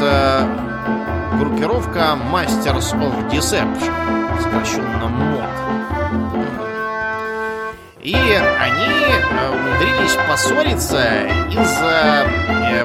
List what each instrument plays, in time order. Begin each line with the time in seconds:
Already playing: accordion D4
0.01 darbuka tek
0.11 picked electric bass F1, darbuka dum
0.16 accordion C4
0.37 nylon-string guitar A3 C4 F4 A4, darbuka tek
0.43 accordion B3
0.58 picked electric bass C2, darbuka tek
0.64 accordion A3
0.72 darbuka tek
0.86 nylon-string guitar A3 C4 F4 A4, darbuka tek
1.06 picked electric bass F1, darbuka dum
1.30 nylon-string guitar A3 C4 F4 A4, darbuka tek
1.42 darbuka dum
1.49 nylon-string guitar A3 C4 F4 A4, darbuka tek
1.62 darbuka tek
1.72 picked electric bass A1, accordion A3, darbuka dum
1.86 darbuka tek
1.97 nylon-string guitar A3 C4 E4 A4, darbuka tek
2.02 accordion B3
2.20 picked electric bass E2, accordion C4, darbuka tek
2.46 nylon-string guitar A3 C4 E4 A4, darbuka tek
2.67 picked electric bass A1, accordion D4, darbuka dum
2.74 accordion E4
2.83 accordion D4
2.91 nylon-string guitar A3 C4 E4 A4, accordion C4, darbuka tek
3.11 nylon-string guitar A3 C4 E4 A4, accordion B3, darbuka tek
3.23 accordion D4, darbuka tek
3.32 picked electric bass A1, accordion C4, darbuka dum
3.46 darbuka tek
3.58 nylon-string guitar A3 C4 E4 A4, darbuka tek
3.79 picked electric bass E2, accordion E4, darbuka tek
4.06 nylon-string guitar A3 C4 E4 A4, darbuka tek
4.28 picked electric bass A1, accordion E4, darbuka dum
4.51 nylon-string guitar A3 C4 E4 A4, darbuka tek
4.71 nylon-string guitar A3 C4 E4 A4, darbuka tek
4.77 accordion G4
4.83 darbuka tek
4.93 picked electric bass F1, accordion A3, darbuka dum
5.02 accordion B3
5.07 accordion A3, darbuka tek
5.17 nylon-string guitar A3 C4 F4 A4, darbuka tek
5.41 picked electric bass C2, accordion C4, darbuka tek
5.66 nylon-string guitar A3 C4 F4 A4, darbuka tek
5.89 picked electric bass F1, accordion D4, darbuka dum
6.10 nylon-string guitar A3 C4 F4 A4
6.15 accordion C4
6.31 nylon-string guitar A3 C4 F4 A4, accordion B3, darbuka tek
6.45 darbuka tek
6.55 accordion A3
8.13 picked electric bass C2, violin C5, accordion C5, darbuka dum
8.37 nylon-string guitar G3 C4 E4 G4, violin D5, darbuka tek
8.41 accordion D5
8.51 darbuka tek
8.60 picked electric bass G2, violin E5, accordion E5, darbuka tek
8.85 nylon-string guitar G3 C4 E4 G4, accordion D5, violin D5, darbuka tek
8.98 darbuka tek
9.07 picked electric bass C2, violin C5, accordion C5, darbuka dum
9.29 nylon-string guitar G3 C4 E4 G4, violin A4, accordion A4, darbuka tek
9.49 nylon-string guitar G3 C4 E4 G4, violin B4, accordion B4, darbuka tek
9.68 picked electric bass C2, violin C5, accordion C5
9.72 darbuka dum
9.97 nylon-string guitar G3 C4 E4 G4, darbuka tek
10.08 darbuka tek
10.18 picked electric bass G2, darbuka tek
10.44 nylon-string guitar G3 C4 E4 G4, darbuka tek
10.55 darbuka tek
10.66 picked electric bass C2, darbuka dum
10.89 nylon-string guitar G3 C4 E4 G4, darbuka tek
11.09 nylon-string guitar G3 C4 E4 G4, darbuka tek
11.29 picked electric bass F2, violin E5, accordion E5, darbuka dum
11.55 nylon-string guitar A3 C4 F4 A4, violin F5, darbuka tek
11.59 accordion F5
11.66 darbuka tek
11.76 picked electric bass C2, violin F5, accordion F5, darbuka tek
12.01 nylon-string guitar A3 C4 F4 A4, violin D5, darbuka tek
12.06 accordion D5
12.15 darbuka tek
12.24 picked electric bass F2, violin E5, accordion E5, darbuka dum
12.47 nylon-string guitar A3 C4 F4 A4, violin F5, accordion F5, darbuka tek
12.67 nylon-string guitar A3 C4 F4 A4, violin C5
12.71 accordion C5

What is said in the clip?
э, группировка Masters of Deception, сокращенно МОД. И они э, умудрились поссориться из-за, э,